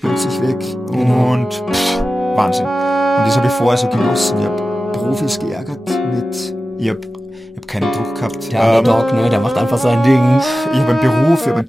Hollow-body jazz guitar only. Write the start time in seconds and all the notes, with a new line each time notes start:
0.04 G#2 F#3
0.09 C#4
1.68 F#3 C#4
3.93 G#2
3.98 F#3 C4
4.04 F4
5.87 F#3 C4 F4
7.81 C#3 G3 F4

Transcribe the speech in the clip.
plötzlich weg Genau. und pff, Wahnsinn. Und das habe ich vorher so genossen. Ich habe Profis geärgert mit, ich habe ich hab keinen Druck gehabt. Der Ähm, Underdog, ne, der macht einfach sein Ding. ich habe einen Beruf, ich habe einen